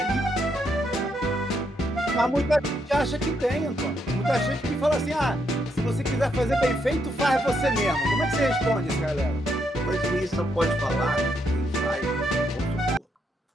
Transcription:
0.08 G1 G3 B3 E4 G4 G5, brush sweep, kick, snare
0.25 F#5
0.36 G3 B3 E4 G4 E5, kick, snare, hi-hat pedal
0.54 C#5, snare
0.65 D2 G3 B3 E4 G4 D5, brush sweep, kick, snare
0.84 B4
0.93 G3 B3 E4 G4, kick, snare, hi-hat pedal
1.13 B4
1.22 G1 G3 B3 E4 G4, brush sweep, kick, snare
1.50 G3 B3 E4 G4, kick, snare, hi-hat pedal
1.79 D2 G3 B3 E4 G4, brush sweep, kick, snare
1.97 F5
2.07 G3 B3 E4 G4 E5, kick, snare, hi-hat pedal
2.35 D2 D3 F#3 B3 F#4 A4, brush sweep, kick, snare
2.64 D3 F#3 B3 F#4 A4, kick, snare, hi-hat pedal
2.93 A1 D3 F#3 B3 F#4 A4, brush sweep, kick, snare
3.20 D3 F#3 B3 F#4 A4, kick, snare, hi-hat pedal
3.40 snare
3.49 F#2 C#3 E3 A3 C#4 F#4, brush sweep, kick, snare
3.78 C#3 E3 A3 C#4 F#4, kick, snare, hi-hat pedal
3.96 snare
4.07 B1 B2 G3 A3 D#4 G4, brush sweep, kick, snare
4.25 F5
4.34 B2 G3 A3 D#4 G4 D#5, kick, snare, hi-hat pedal
4.53 snare
4.63 E2 E3 B3 D4 G4, brush sweep, kick, snare
4.92 E3 B3 D4 G4, kick, snare, hi-hat pedal
5.10 snare
5.20 B1 E3 B3 D4 G4, brush sweep, kick, snare
5.48 E3 B3 D4 G4, kick, snare, hi-hat pedal
5.66 snare
5.77 A1 C#3 E3 A3 C#4 F#4, brush sweep, kick, snare
6.05 A1 C#3 E3 A3 C#4 F#4, kick, snare, hi-hat pedal
6.33 B1 C#3 E3 A3 C#4 F#4, brush sweep, kick, snare
6.52 F5
6.61 C#2 C#3 E3 A3 C#4 F#4 E5, kick, snare, hi-hat pedal
6.90 D2 D3 F#3 B3 F#4 A4, brush sweep, kick, snare
7.18 D3 F#3 B3 F#4 A4 G5, kick, snare, hi-hat pedal
7.36 F5, snare
7.47 A1 D3 F#3 B3 F#4 A4 F#5, brush sweep, kick, snare
7.64 A5
7.75 D3 F#3 B3 F#4 A4 C#6, kick, snare, hi-hat pedal
7.93 A#5, snare
8.04 A1 C#3 E3 A3 C#4 F#4 B5, brush sweep, kick, snare
8.23 G5
8.32 C#3 E3 A3 C#4 F#4 E5, kick, snare, hi-hat pedal
8.50 F#5, snare
8.61 B1 C#3 E3 A3 C#4 F#4 E5, brush sweep, kick, snare
8.89 C#2 C#3 E3 A3 C#4 F#4, kick, snare, hi-hat pedal
9.08 snare
9.17 D2 D3 F#3 B3 F#4 A4, brush sweep, kick, snare
9.46 D3 F#3 B3 F#4 A4 D5, kick, snare, hi-hat pedal
9.75 A1 D3 F#3 B3 F#4 A4 B4, brush sweep, kick, snare
9.92 D5, snare
10.03 D3 F#3 B3 F#4 A4, kick, snare, hi-hat pedal
10.21 snare
10.32 G1 G3 B3 E4 G4, brush sweep, kick, snare
10.60 A1 G3 B3 E4 G4 D5, kick, snare, hi-hat pedal
10.79 snare
10.89 B1 G3 B3 E4 G4 B4, brush sweep, kick, snare
11.06 D5
11.17 C#2 G3 B3 E4 G4, kick, snare, hi-hat pedal
11.35 snare
11.45 D2 D3 F#3 B3 F#4 A4, brush sweep, kick, snare
11.74 D3 F#3 B3 F#4 A4 D5, kick, snare, hi-hat pedal
11.92 snare
12.02 C#2 D3 F#3 B3 F#4 A4 B4, brush sweep, kick, snare
12.21 D5
12.31 B1 D3 F#3 B3 F#4 A4, kick, snare, hi-hat pedal
12.48 snare
12.59 A1 E3 G3 C4 E4 A4, brush sweep, kick, snare
12.78 F#5
12.88 E3 G3 C4 E4 A4 G5, kick, snare, hi-hat pedal

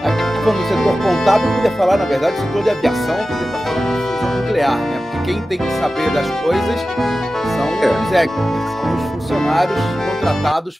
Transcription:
0.03 A1 A2 E3 A3 C4 E4 A4
0.07 A4 C5 E5
0.18 F4 F5
0.41 D4 D5
0.52 E4 E5
0.73 E1 E2 E3 A3 C4 E4 G4 A4 G5
0.77 A4
0.99 A4 C5 E5 A5
1.43 A1 A2 E3 A3 C4 E4 A4
1.90 D2 D3 A3 C4 D4 F4 A4 C5 F5
2.26 G4 C5 G5
2.37 A1 A2 D3 A3 C4 D4 F4
2.61 A4 A5
2.83 B1 B2 D#3 A3 B3 D#4 F#4 A4 B4 D#5 F#5 B5
3.07 G#4 G#5
3.18 A4 A5
3.29 F#1 F#2 D#3 A3 B3 D#4 F#4 A4 B4 B5
3.53 A4 A5
3.59 G#1
3.64 A1 G4 B4 E5 G5
3.70 A#1
3.75 B1 B2 E3 G3 B3 E4 G4
4.21 B1 B2 E3 G3 B3 E4 G4
4.45 E4 E5
4.57 D4 F4 A#4 D5
4.67 A#1 A#2 D3 F3 A#3 D4 F4
5.13 F1 F2 D3 F3 A#3 D4 F4
5.59 C2 C3 E3 G3 C4 E4 G4 C5 E5
5.95 F4 C5 F5
6.05 G1 G2 E3 G3 C4 E4 G4
6.30 G4 G5
6.51 E2 E3 G#3 B3 E4 G#4 B4 E5 G#5
6.76 E4 E5
6.88 F#4 F#5
6.97 B1 B2 E3 G#3 B3 E4 G#4 G#5
7.22 F#4 F#5
7.33 E4 A4 C#5 E5
7.43 A1 A2 E3 A3 C#4 E4 A4
7.89 E1 E2 E3 A3 C#4 E4 A4
8.14 D4 D5
8.25 C#4 E4 A4 C#5
8.36 A1 A2 E3 A3 C#4 E4 A4
8.82 E1 E2 E3 A3 C#4 E4 A4
9.13 B1
9.17 C2
9.24 C#2
9.29 D2 D3 F3 C4 D4 E4 F4 A4 C5 E5
9.63 F4 A4 C5 F5
9.76 A1 A2 F3 C4 D4 F4 A4 C5
9.98 G4 G5
10.21 G1 G2 G3 A3 D4 G4 A4 D5 A5
10.44 F4 F5

